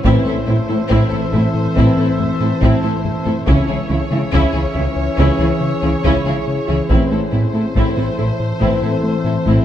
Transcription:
0.04 A1 A2 E3 A3 C4 E4 A4 C5 E5, taiko
0.25 A2 A3 E4 A4
0.46 A1 A2 C4 E4
0.68 A2 A3 E4 A4
0.88 A1 A2 A3 C4 E4, taiko
1.10 A2 C4 E4 A4
1.33 A1 A2 E4 A4, taiko low-mid
1.55 A2
1.75 A1 A2 E3 A3 C4 E4, taiko
1.97 A2 C4 E4 A4
2.19 A3, taiko low-mid
2.40 A2 C4 E4 A4
2.61 A1 A2 A3 C4 E4, taiko
2.83 A2 A3 E4 A4
3.05 A3, taiko low-mid
3.25 A2 C4 E4 A4, taiko low-mid
3.46 C#2 C#3 E3 C#4 E4 G#4 C#5 E5, taiko
3.67 C#3 G#3 E4 G#4
3.89 C#2 C#3 E3 E4
4.10 C#3 G#3 E4 G#4
4.32 C#2 C#3 C#4 E4, taiko
4.52 C#2 C#3 E3 E4 G#4
4.74 C#2 C#3 C#4 E4
4.96 C#2
5.16 C#2 C#3 E3 C#4 E4, taiko
5.21 C#4
5.38 C#2 C#3 E3 E4 G#4
5.61 C#3
5.82 C#2 C#3 E3 E4 G#4
6.04 C#2 C#3 C#4 E4, taiko
6.26 C#3 G#3 E4 G#4
6.47 C#3
6.68 C#2 C#3 E3 E4 G#4
6.90 A1 A2 E3 A3 C4 E4 A4 C5 E5, taiko
7.11 A2 A3 E4 A4
7.32 A1 A2 C4 E4
7.53 A2 A3 E4 A4
7.75 A1 A2 A3 C4 E4, taiko
7.97 A2 C4 E4 A4
8.18 A1 A2 E4 A4
8.40 A2
8.60 A1 A2 E3 A3 C4 E4, taiko
8.82 A2 C4 E4 A4
9.03 A3
9.24 A2 C4 E4 A4
9.46 A1 A2 A3 C4 E4, taiko

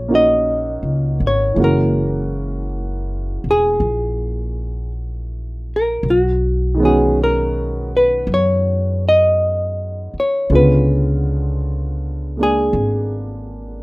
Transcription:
Already playing: A#1 A#2 F#3 G#3 F4 C#5
0.08 A#3 C#4 D#4 F#4
0.15 D#5
0.83 C#2
1.20 G#1
1.27 C#5
1.54 F#1 E3 G#3 A#3
1.58 C#4 F#4
1.64 A#4
3.44 E1
3.51 G#4
3.80 A#1
5.76 A#4
6.03 B1
6.10 F#4
6.74 D#3 G#3
6.79 B3 C#4
6.85 F#4 G#4
7.24 A#4
7.97 B4
8.27 F#2
8.34 C#5
9.09 D#5
10.14 muted upright bass stroke
10.20 C#5
10.50 C#2 D3 G#3 B3 C#4 F4
10.55 B4
12.37 G#3 A#3 D4
12.43 G#4
12.73 G#1

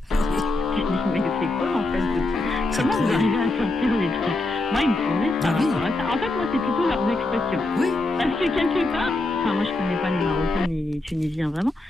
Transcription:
0.11 D3 A3 D4
0.86 C3 G3 C4
1.60 F3 C4 F4
2.35 D3 A3 D4
3.10 E3 B3 E4
3.47 D3 A3 D4
4.21 G3 D4 G4
4.97 D3 A3 D4
5.71 F3 C4 F4
6.08 D3 A3 D4
6.83 C3 G3 C4
7.59 F3 C4 F4
8.32 D3 A3 D4
9.07 E3 B3 E4
9.45 D3 A3 D4
10.20 G3 D4 G4
10.57 G3 D4 G4

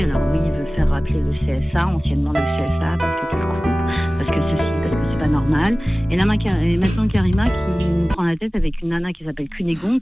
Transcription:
Already playing: A3 D4 F#4 A4
0.13 D2 F#3 D4 E4
0.77 D2
1.09 D2
1.41 D2
1.73 D2
2.05 D2
2.35 E2 G4 E5
2.69 E2
3.00 E4 B4
3.32 E2 G3 E4 F#4
3.64 E2 B3 G4
3.96 E2
4.28 E2 G3 E4
4.59 E2 A3 E4
4.91 A1 A3 B3 C#4
5.24 A1
5.86 A1
6.20 A1
6.51 A1
6.83 A1, snare
7.14 A1, mid tom
7.33 floor tom
7.46 D2 F#3 D4 E4 A4 E5, kick, closed hi-hat
7.79 D2, closed hi-hat
8.10 B4, kick, snare, closed hi-hat

